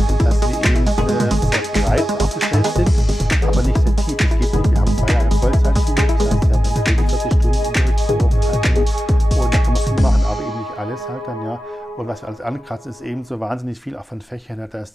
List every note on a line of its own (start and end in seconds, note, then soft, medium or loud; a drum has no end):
0.00 2.85 G#4 medium
0.00 2.87 D#5 medium
0.00 2.87 G#5 medium
0.00 2.87 C#6 medium
0.09 0.17 G#1 loud
0.09 closed hi-hat medium
0.20 0.25 E4 medium
0.20 kick loud
0.20 closed hi-hat medium
0.20 ride medium
0.31 0.36 G#3 medium
0.31 closed hi-hat medium
0.42 0.45 G#3 loud
0.42 open hi-hat loud
0.42 ride medium
0.53 closed hi-hat medium
0.64 0.69 G#3 medium
0.64 kick loud
0.64 clap loud
0.64 closed hi-hat medium
0.64 ride medium
0.76 0.83 E4 medium
0.76 closed hi-hat medium
0.86 0.91 G#3 medium
0.86 open hi-hat medium
0.86 ride medium
0.98 1.06 F#1 loud
0.98 1.62 D#3 medium
0.98 1.01 G#3 medium
0.98 1.62 B3 medium
0.98 1.62 G#4 medium
0.98 closed hi-hat medium
0.98 mid tom medium
1.09 1.14 G#3 medium
1.09 closed hi-hat medium
1.09 ride medium
1.20 1.25 G#3 medium
1.20 closed hi-hat medium
1.20 mid tom medium
1.31 1.39 G#1 loud
1.31 1.38 G#3 medium
1.31 open hi-hat loud
1.31 ride medium
1.42 1.50 F#1 medium
1.42 closed hi-hat medium
1.42 mid tom medium
1.53 1.56 D#4 medium
1.53 clap loud
1.53 closed hi-hat medium
1.53 ride medium
1.64 closed hi-hat medium
1.75 1.84 G#1 medium
1.75 1.80 G#3 medium
1.75 clap medium
1.75 open hi-hat medium
1.75 ride medium
1.87 1.95 G#1 loud
1.87 closed hi-hat medium
1.87 mid tom medium
1.98 2.03 E4 medium
1.98 closed hi-hat medium
1.98 ride medium
2.09 2.14 G#3 medium
2.09 closed hi-hat medium
2.20 2.28 G#1 loud
2.20 2.23 G#3 loud
2.20 open hi-hat loud
2.20 ride medium
2.31 closed hi-hat medium
2.42 2.47 G#3 medium
2.42 clap loud
2.42 closed hi-hat medium
2.42 ride medium
2.53 2.61 G#2 medium
2.53 2.60 E4 medium
2.53 closed hi-hat medium
2.64 2.70 D#3 medium
2.64 2.69 G#3 medium
2.64 2.70 B3 medium
2.64 2.70 G#4 loud
2.64 open hi-hat medium
2.64 ride medium
2.76 2.84 G#1 medium
2.76 2.78 G#3 medium
2.76 closed hi-hat medium
2.76 mid tom medium
2.86 2.91 G#3 medium
2.86 9.96 G#4 medium
2.86 kick loud
2.86 closed hi-hat medium
2.86 crash loud
2.98 3.03 G#3 medium
2.98 closed hi-hat medium
2.98 mid tom medium
3.02 7.10 B5 medium
3.06 3.17 G#1 loud
3.06 3.16 G#3 medium
3.06 9.98 D#5 medium
3.06 9.98 G#5 medium
3.06 open hi-hat loud
3.20 3.28 F#1 medium
3.20 closed hi-hat medium
3.20 mid tom medium
3.31 3.34 D#4 medium
3.31 kick loud
3.31 clap loud
3.31 closed hi-hat medium
3.42 3.52 D#3 medium
3.42 3.52 B3 medium
3.42 3.52 G#4 loud
3.42 closed hi-hat medium
3.53 3.62 G#1 medium
3.53 3.58 G#3 medium
3.53 open hi-hat medium
3.64 3.73 G#1 loud
3.64 closed hi-hat medium
3.75 3.80 E4 medium
3.75 kick loud
3.75 closed hi-hat medium
3.87 3.91 G#3 medium
3.87 closed hi-hat medium
3.98 4.01 G#3 loud
3.98 open hi-hat loud
4.09 closed hi-hat medium
4.20 4.25 G#3 medium
4.20 kick loud
4.20 clap loud
4.20 closed hi-hat medium
4.31 4.38 E4 medium
4.31 closed hi-hat medium
4.42 4.47 G#3 medium
4.42 open hi-hat medium
4.53 4.61 F#1 loud
4.53 5.17 D#3 medium
4.53 4.56 G#3 medium
4.53 5.17 B3 medium
4.53 5.17 G#4 medium
4.53 closed hi-hat medium
4.53 mid tom medium
4.64 4.69 G#3 medium
4.64 kick loud
4.64 closed hi-hat medium
4.76 4.80 G#3 medium
4.76 closed hi-hat medium
4.76 mid tom medium
4.87 4.95 G#1 loud
4.87 4.94 G#3 medium
4.87 open hi-hat loud
4.98 5.06 F#1 medium
4.98 closed hi-hat medium
4.98 mid tom medium
5.09 5.12 D#4 medium
5.09 kick loud
5.09 clap loud
5.09 closed hi-hat medium
5.20 5.26 D#3 loud
5.20 5.26 B3 medium
5.20 5.26 G#4 loud
5.20 closed hi-hat medium
5.31 5.39 G#1 medium
5.31 5.36 G#3 medium
5.31 open hi-hat loud
5.42 5.50 G#1 loud
5.42 closed hi-hat medium
5.53 5.58 E4 medium
5.53 kick loud
5.53 closed hi-hat medium
5.64 5.69 G#3 medium
5.64 closed hi-hat medium
5.75 5.78 G#3 loud
5.75 kick medium
5.75 open hi-hat loud
5.87 closed hi-hat medium
5.98 6.03 G#3 medium
5.98 kick loud
5.98 clap loud
5.98 closed hi-hat medium
6.09 6.16 E4 medium
6.09 closed hi-hat medium
6.20 6.26 D#3 medium
6.20 6.25 G#3 medium
6.20 6.26 B3 medium
6.20 6.26 G#4 loud
6.20 open hi-hat loud
6.31 6.39 F#1 loud
6.31 6.34 G#3 medium
6.31 closed hi-hat medium
6.31 mid tom medium
6.42 kick loud
6.42 closed hi-hat medium
6.53 closed hi-hat medium
6.53 mid tom medium
6.64 open hi-hat loud
6.76 closed hi-hat medium
6.76 mid tom medium
6.87 kick loud
6.87 clap loud
6.87 closed hi-hat medium
6.97 7.07 D#3 medium
6.97 7.07 B3 medium
6.97 7.07 G#4 loud
6.97 9.98 C#6 medium
6.97 closed hi-hat medium
7.09 open hi-hat loud
7.20 closed hi-hat medium
7.31 kick loud
7.31 closed hi-hat medium
7.42 closed hi-hat medium
7.53 open hi-hat loud
7.65 closed hi-hat medium
7.75 kick loud
7.75 clap loud
7.75 closed hi-hat medium
7.87 closed hi-hat medium
7.98 open hi-hat medium
8.09 8.73 D#3 medium
8.09 8.73 B3 medium
8.09 8.73 G#4 medium
8.09 closed hi-hat medium
8.09 mid tom medium
8.20 kick loud
8.20 closed hi-hat medium
8.31 closed hi-hat medium
8.31 mid tom medium
8.42 open hi-hat loud
8.53 closed hi-hat medium
8.53 mid tom loud
8.64 kick loud
8.64 clap loud
8.64 closed hi-hat medium
8.76 8.81 D#3 loud
8.76 8.81 B3 medium
8.76 8.81 G#4 loud
8.76 closed hi-hat medium
8.87 open hi-hat loud
8.98 closed hi-hat medium
9.09 kick loud
9.09 closed hi-hat medium
9.20 closed hi-hat medium
9.31 kick medium
9.31 open hi-hat loud
9.42 closed hi-hat medium
9.53 kick loud
9.53 clap loud
9.53 closed hi-hat medium
9.64 closed hi-hat medium
9.75 open hi-hat loud
9.87 closed hi-hat medium
9.87 mid tom medium
9.98 10.18 G#1 medium
9.98 10.14 D#3 medium
9.98 10.18 G#3 medium
9.98 10.14 B3 medium
9.98 11.71 G#4 medium
9.98 10.14 G#4 medium
9.98 kick loud
9.98 crash medium
10.05 11.72 D#5 medium
10.11 11.71 G#5 medium
10.18 11.71 B5 medium